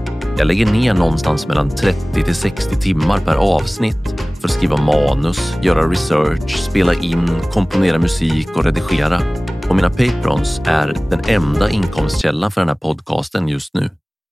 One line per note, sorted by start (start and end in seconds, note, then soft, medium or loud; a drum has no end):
0.00 0.17 A#1 loud
0.00 9.15 C3 medium
0.00 0.59 G#3 loud
0.00 0.94 G#3 medium
0.00 1.82 A#3 medium
0.00 0.60 C4 medium
0.00 0.60 D4 medium
0.00 0.95 D4 medium
0.00 0.60 F4 loud
0.06 0.18 G4 medium
0.06 0.18 A#4 medium
0.06 finger snap medium
0.06 cross-stick loud
0.21 0.60 G#1 loud
0.21 0.36 G#4 medium
0.21 finger snap medium
0.21 cross-stick loud
0.21 shaker soft
0.37 0.48 G#4 medium
0.37 0.47 C5 medium
0.37 kick loud
0.37 shaker medium
0.51 shaker soft
0.66 0.92 A#1 loud
0.66 0.93 G#3 medium
0.66 0.93 C4 medium
0.66 0.94 D4 medium
0.66 0.94 F4 medium
0.66 0.80 F4 medium
0.66 0.77 G#4 medium
0.66 0.77 C5 medium
0.66 clap loud
0.66 shaker medium
0.82 0.92 G4 medium
0.82 0.91 A#4 medium
0.82 shaker medium
0.96 1.34 C2 loud
0.96 1.37 G3 medium
0.96 1.83 G3 medium
0.96 1.37 A#3 medium
0.96 1.37 D4 medium
0.96 1.83 F4 medium
0.96 1.37 F4 loud
0.96 1.09 F4 medium
0.96 1.07 G4 medium
0.96 1.06 A#4 medium
0.96 kick loud
0.96 shaker medium
1.11 shaker medium
1.24 1.39 G4 medium
1.24 1.36 G#4 medium
1.24 1.36 C5 medium
1.24 finger snap medium
1.24 cross-stick loud
1.24 mid tom medium
1.24 shaker medium
1.40 1.55 G3 medium
1.40 1.56 A#3 medium
1.40 1.56 D4 medium
1.40 1.56 F4 medium
1.40 shaker medium
1.55 1.80 C2 medium
1.55 1.75 G4 medium
1.55 1.74 A#4 medium
1.55 kick medium
1.55 shaker medium
1.70 1.85 G3 medium
1.70 1.85 A#3 medium
1.70 1.85 D4 medium
1.70 1.85 F4 medium
1.70 shaker medium
1.83 2.48 F1 loud
1.83 4.46 F3 medium
1.83 2.11 G#3 medium
1.83 4.46 G#3 medium
1.83 2.11 C4 medium
1.83 4.46 D#4 medium
1.83 2.11 D#4 medium
1.83 2.11 G4 loud
1.83 finger snap medium
1.83 cross-stick medium
1.83 clap medium
1.83 open hi-hat medium
1.99 shaker medium
2.13 2.54 G#3 loud
2.13 2.54 C4 medium
2.13 2.54 D#4 medium
2.13 2.55 G4 loud
2.13 2.27 G#4 medium
2.13 kick loud
2.13 shaker medium
2.29 2.39 F4 medium
2.29 2.38 G#4 medium
2.29 shaker medium
2.42 2.54 G4 medium
2.42 2.53 A#4 medium
2.42 finger snap medium
2.42 cross-stick loud
2.42 shaker medium
2.57 2.96 G#1 medium
2.57 2.73 G#3 medium
2.57 2.73 C4 medium
2.57 2.73 D#4 medium
2.57 2.73 G4 medium
2.57 2.71 A#4 medium
2.57 finger snap medium
2.57 cross-stick loud
2.57 shaker medium
2.72 2.83 G#4 medium
2.72 2.83 C5 medium
2.72 kick loud
2.72 shaker medium
2.87 shaker soft
3.01 3.27 F1 medium
3.01 3.18 G#3 medium
3.01 3.18 C4 medium
3.01 3.18 D#4 medium
3.01 3.18 G4 medium
3.01 3.13 G#4 medium
3.01 3.12 C5 medium
3.01 3.15 C5 medium
3.01 kick loud
3.01 clap loud
3.01 shaker medium
3.17 3.27 F4 medium
3.17 3.26 G#4 medium
3.17 finger snap medium
3.17 cross-stick loud
3.17 shaker medium
3.31 3.70 F1 loud
3.31 3.42 F4 medium
3.31 3.41 G#4 medium
3.31 3.45 A#4 medium
3.31 kick loud
3.31 shaker medium
3.46 shaker medium
3.59 3.71 G4 medium
3.59 3.71 A#4 medium
3.59 finger snap medium
3.59 cross-stick loud
3.59 mid tom medium
3.59 shaker medium
3.76 3.88 G#4 medium
3.76 shaker medium
3.90 kick medium
3.90 shaker medium
4.05 4.17 G#1 medium
4.05 4.20 G#3 medium
4.05 4.20 C4 medium
4.05 4.20 D#4 medium
4.05 4.20 G4 medium
4.05 4.15 G#4 medium
4.05 4.15 C5 medium
4.05 shaker medium
4.18 4.33 F1 medium
4.18 4.30 G#4 medium
4.18 4.30 C5 medium
4.18 finger snap medium
4.18 cross-stick medium
4.18 clap medium
4.18 shaker medium
4.35 shaker medium
4.49 4.87 A#1 loud
4.49 5.65 G#3 medium
4.49 5.30 G#3 loud
4.49 6.52 A#3 medium
4.49 5.30 C4 medium
4.49 4.61 D4 loud
4.49 5.65 D4 medium
4.49 5.30 D4 medium
4.49 4.61 F4 loud
4.49 5.30 F4 loud
4.49 4.62 G#4 loud
4.49 4.61 A#4 loud
4.49 kick loud
4.49 shaker medium
4.65 4.74 F4 medium
4.65 4.74 G#4 medium
4.65 shaker medium
4.77 4.90 D4 medium
4.77 4.90 F4 medium
4.77 4.89 G4 medium
4.77 4.90 G#4 loud
4.77 4.89 A#4 loud
4.77 finger snap medium
4.77 cross-stick loud
4.92 5.31 G#1 loud
4.92 5.17 D4 medium
4.92 5.17 F4 medium
4.92 5.17 G#4 medium
4.92 5.06 G#4 medium
4.92 finger snap medium
4.92 cross-stick loud
4.92 shaker soft
5.07 5.19 G#4 medium
5.07 5.18 C5 medium
5.07 kick loud
5.07 shaker medium
5.22 shaker soft
5.37 5.62 A#1 loud
5.37 5.64 G#3 medium
5.37 5.64 C4 medium
5.37 5.61 D4 medium
5.37 5.64 D4 medium
5.37 5.61 F4 medium
5.37 5.64 F4 medium
5.37 5.51 F4 medium
5.37 5.48 G#4 medium
5.37 5.60 A#4 medium
5.37 5.47 C5 medium
5.37 clap loud
5.37 shaker medium
5.52 5.62 G4 medium
5.52 5.62 A#4 medium
5.52 shaker medium
5.66 6.05 C2 loud
5.66 6.07 G3 loud
5.66 6.54 G3 medium
5.66 6.07 A#3 medium
5.66 6.07 D4 medium
5.66 6.54 F4 medium
5.66 6.08 F4 loud
5.66 5.80 F4 medium
5.66 5.77 G4 medium
5.66 5.77 A#4 medium
5.66 kick loud
5.66 shaker medium
5.81 shaker medium
5.94 6.09 G4 medium
5.94 6.07 G#4 medium
5.94 6.06 C5 medium
5.94 finger snap medium
5.94 cross-stick loud
5.94 mid tom medium
5.94 shaker medium
6.11 6.26 G3 medium
6.11 6.26 A#3 medium
6.11 6.26 D4 medium
6.11 6.26 F4 medium
6.11 shaker medium
6.25 6.50 C2 medium
6.25 6.45 G4 medium
6.25 6.45 A#4 medium
6.25 kick medium
6.25 shaker medium
6.40 6.55 G3 medium
6.40 6.55 A#3 medium
6.40 6.56 D4 medium
6.40 6.56 F4 medium
6.40 shaker medium
6.53 7.29 F1 medium
6.53 9.17 F3 medium
6.53 6.82 G#3 medium
6.53 9.17 G#3 medium
6.53 6.82 C4 medium
6.53 9.17 D#4 loud
6.53 6.82 D#4 medium
6.53 6.67 F4 medium
6.53 6.82 G4 loud
6.53 6.67 G#4 medium
6.53 6.67 C5 loud
6.53 finger snap medium
6.53 cross-stick medium
6.53 clap medium
6.53 open hi-hat medium
6.70 shaker medium
6.84 7.25 G#3 loud
6.84 7.25 C4 medium
6.84 6.96 D#4 loud
6.84 7.25 D#4 medium
6.84 6.96 G4 loud
6.84 7.25 G4 loud
6.84 6.98 G#4 loud
6.84 6.96 A#4 loud
6.84 kick loud
6.84 shaker medium
7.00 7.10 F4 medium
7.00 7.09 G#4 medium
7.00 shaker medium
7.12 7.26 D#4 medium
7.12 7.26 F4 medium
7.12 7.24 G4 medium
7.12 7.26 G#4 loud
7.12 7.24 A#4 medium
7.12 finger snap medium
7.12 cross-stick loud
7.27 7.72 G#1 loud
7.27 7.44 G#3 medium
7.27 7.44 C4 medium
7.27 7.44 D#4 medium
7.27 7.52 F4 medium
7.27 7.44 G4 medium
7.27 7.52 G#4 medium
7.27 7.41 A#4 medium
7.27 7.52 C5 medium
7.27 finger snap medium
7.27 cross-stick loud
7.27 shaker soft
7.43 7.54 G#4 medium
7.43 7.53 C5 medium
7.43 kick loud
7.43 shaker medium
7.57 shaker soft
7.72 7.98 F1 loud
7.72 7.88 G#3 medium
7.72 7.88 C4 medium
7.72 7.96 D#4 medium
7.72 7.89 D#4 medium
7.72 7.96 G4 medium
7.72 7.89 G4 medium
7.72 7.83 G#4 medium
7.72 7.96 A#4 medium
7.72 7.83 C5 medium
7.72 7.86 C5 medium
7.72 clap loud
7.72 shaker medium
7.88 7.98 F4 medium
7.88 7.97 G#4 medium
7.88 shaker medium
8.02 8.40 F1 loud
8.02 8.13 F4 medium
8.02 8.12 G#4 medium
8.02 8.15 A#4 medium
8.02 kick loud
8.02 shaker medium
8.17 shaker medium
8.30 8.42 G4 medium
8.30 8.41 A#4 medium
8.30 finger snap medium
8.30 cross-stick loud
8.30 mid tom medium
8.30 shaker medium
8.46 8.59 G#4 medium
8.46 shaker medium
8.61 8.86 G#1 loud
8.61 kick medium
8.61 shaker medium
8.76 8.91 G#3 medium
8.76 8.91 C4 medium
8.76 8.91 D#4 medium
8.76 8.91 G4 medium
8.76 8.86 G#4 medium
8.76 8.85 C5 medium
8.76 shaker medium
8.89 9.15 G#1 medium
8.89 8.99 F4 medium
8.89 8.99 G#4 medium
8.89 9.01 G#4 medium
8.89 8.99 C5 loud
8.89 9.00 C5 medium
8.89 finger snap medium
8.89 cross-stick medium
8.89 clap medium
8.89 open hi-hat medium
9.05 shaker medium
9.19 9.58 A#1 loud
9.19 11.23 C3 medium
9.19 10.36 G#3 medium
9.19 10.01 G#3 loud
9.19 11.23 A#3 medium
9.19 10.01 C4 medium
9.19 10.36 D4 medium
9.19 10.01 D4 medium
9.19 10.01 F4 loud
9.19 9.33 G#4 loud
9.19 kick loud
9.19 shaker medium
9.35 9.45 F4 medium
9.35 9.44 G#4 medium
9.35 shaker medium
9.48 9.60 G4 medium
9.48 9.59 A#4 loud
9.48 finger snap medium
9.48 cross-stick loud
9.63 10.01 G#1 loud
9.63 9.77 G#4 medium
9.63 finger snap medium
9.63 cross-stick loud
9.63 shaker medium
9.78 9.89 G#4 medium
9.78 9.89 C5 medium
9.78 kick loud
9.78 shaker medium
9.93 shaker soft
10.07 10.33 A#1 loud
10.07 10.35 G#3 medium
10.07 10.35 C4 medium
10.07 10.35 D4 medium
10.07 10.35 F4 medium
10.07 10.21 F4 medium
10.07 10.18 G#4 medium
10.07 10.18 C5 medium
10.07 clap loud
10.07 shaker medium
10.23 10.33 G4 medium
10.23 10.32 A#4 medium
10.23 shaker medium
10.37 10.75 C2 loud
10.37 10.78 G3 loud
10.37 11.24 G3 medium
10.37 10.78 A#3 medium
10.37 10.78 D4 medium
10.37 12.21 F4 medium
10.37 10.78 F4 loud
10.37 10.51 F4 medium
10.37 10.48 G4 medium
10.37 10.47 A#4 medium
10.37 kick loud
10.37 shaker medium
10.52 shaker medium
10.65 10.80 G4 medium
10.65 10.77 G#4 medium
10.65 10.77 C5 medium
10.65 finger snap medium
10.65 cross-stick loud
10.65 mid tom medium
10.65 shaker medium
10.82 10.97 G3 medium
10.82 10.97 A#3 medium
10.82 10.97 D4 medium
10.82 10.97 F4 medium
10.82 shaker medium
10.96 11.21 C2 medium
10.96 11.16 G4 medium
10.96 11.15 A#4 medium
10.96 kick medium
10.96 shaker medium
11.11 11.26 G3 medium
11.11 11.26 A#3 medium
11.11 11.26 D4 medium
11.11 11.26 F4 medium
11.11 shaker medium
11.24 11.89 F1 loud
11.24 12.21 D#3 medium
11.24 11.52 G#3 medium
11.24 12.21 G#3 medium
11.24 11.52 C4 medium
11.24 12.21 C4 medium
11.24 11.52 D#4 medium
11.24 11.53 G4 loud
11.24 finger snap medium
11.24 cross-stick medium
11.24 clap medium
11.24 open hi-hat medium
11.41 shaker medium
11.54 11.96 G#3 loud
11.54 11.96 C4 medium
11.54 11.96 D#4 medium
11.54 11.96 G4 loud
11.54 11.68 G#4 loud
11.54 kick loud
11.54 shaker medium
11.70 11.80 F4 medium
11.70 11.80 G#4 medium
11.70 shaker medium
11.83 11.95 G4 medium
11.83 11.94 A#4 medium
11.83 finger snap medium
11.83 cross-stick medium
11.83 shaker medium
11.98 12.21 G#1 medium
11.98 12.14 G#3 medium
11.98 12.14 C4 medium
11.98 12.14 D#4 medium
11.98 12.15 G4 medium
11.98 12.12 A#4 medium
11.98 finger snap medium
11.98 cross-stick loud
11.98 shaker medium
12.13 12.21 G#4 medium
12.13 12.21 C5 medium
12.13 kick loud
12.13 shaker medium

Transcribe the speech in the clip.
Jag lägger ner någonstans mellan 30 till 60 timmar per avsnitt för att skriva manus, göra research, spela in, komponera musik och redigera. Och mina patrons är den enda inkomstkällan för den här podcasten just nu.